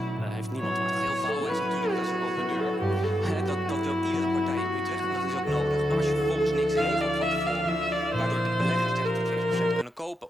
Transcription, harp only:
Already playing: B2 F#3 A3 C#4
0.17 A2
0.62 F#3 B3 C#4 E4
1.49 F#3 B3 C#4 E4
2.37 F#3 B3 C#4 E4
2.81 G2
3.24 F#3 B3 C#4 F#4
4.13 F#3 B3 C#4 F#4
5.02 F#3 B3 C#4 F#4
5.47 D2
5.91 F3 C4 D4 E4
6.78 F3 C4 D4 E4
7.65 F3 C4 E4
7.71 D4
8.13 A#2
8.59 F3 C4 D4 G4
9.51 F3 C4 D4 G4

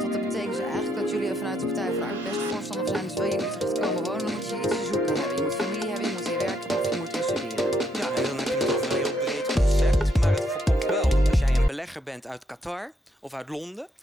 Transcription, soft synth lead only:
0.08 D#5
0.23 D#5
0.45 A#4
0.52 C5
0.97 G#4
1.11 G#4
1.85 A#4
1.99 G#4
2.07 G#4
2.29 G#4
2.73 C5
3.17 C5
3.39 D#5
3.76 D#5
3.83 D#5
4.49 A#4
4.94 A#4
5.08 A#4
5.16 C#5
6.26 C5
6.70 C5
7.14 C5
7.58 C5
8.02 C5
8.47 C5
8.69 C5
8.91 C5
9.13 C5
9.35 C5
9.79 C5
10.23 C5
10.45 D#5
10.82 D#5
10.89 D#5
11.55 A#4

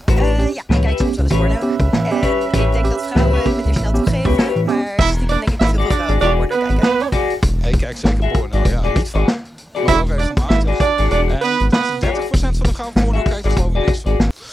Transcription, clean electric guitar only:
0.08 G4 B4 C#5
0.69 G4 B4 C#5
0.87 G4 B4 E5
1.30 G4 B4 C#5
2.22 G4 B4 C#5
2.54 G4 B4 C#5
3.15 G4 B4 E5
3.33 G4 B4 C#5
4.25 G4 B4 C#5
4.37 G4 B4 C#5
5.78 F#4 G#4 D5
6.08 F#4 G#4 D5
6.21 F#4 G#4 D5
7.12 F#4 G#4 D5
8.22 F#4 G#4 E5
8.53 F#4 G#4 D5
8.84 F#4 G#4 D5
9.14 F#4 G#4 D5
9.75 F#4 G#4 D5
10.67 F#4 G#4 D5
10.98 F#4 G#4 D5
11.10 F#4 G#4 D5
12.02 F#4 G#4 D5
13.13 F#4 G#4 E5
13.44 F#4 G#4 D5
13.75 F#4 G#4 D5
14.06 F#4 G#4 D5

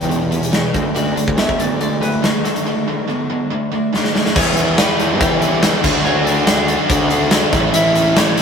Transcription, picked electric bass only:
Already playing: E2
0.74 D2
0.95 D2
1.28 D2
1.49 D2
4.35 E2
5.21 E3
5.84 D2
6.04 D2
6.90 D2
7.53 A1
7.73 A1

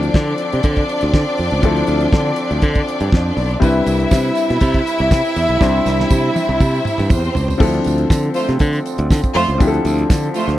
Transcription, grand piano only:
Already playing: F3 C4 D4 E4 A4
1.62 F3 C4 D4 E4 A4
3.60 G3 C4 D4 E4 B4
5.60 G3 C4 D4 E4 C5
7.58 F3 C4 D4 E4 A4
9.58 F3 C4 D4 E4 G4
9.67 A4

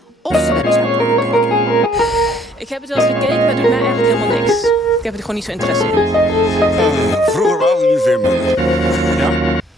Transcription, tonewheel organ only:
0.30 D#2 F#3 A#3 C#4 F4
0.63 A#2 G#3 C4 C#4 F4
2.95 A#2 G#3 C4 C#4 F4
3.28 A#2 G#3 C4 C#4 F4
5.59 A#2 G#3 C4 C#4 F4
5.92 F2 A3 C4 D#4 G#4
8.23 F2 A3 C4 D#4 G#4
8.57 D#2 F#3 A#3 C#4 F4

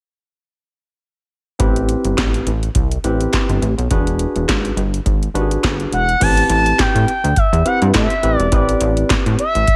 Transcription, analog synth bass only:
1.60 A1
2.05 G1
2.18 A1
2.47 A1
2.75 C2
3.04 A1
3.49 G1
3.62 A1
3.78 B1
3.91 E1
4.36 E1
4.49 G#1
4.77 G1
5.06 G#1
5.34 G#1
5.64 G1
5.92 E1
6.21 A1
6.50 A1
6.79 A2
6.95 A2
7.24 D2
7.53 E2
7.82 G2
7.95 A2
8.23 A1
8.39 E1
8.52 A1
8.81 A1
9.10 A2
9.26 A2
9.55 A1

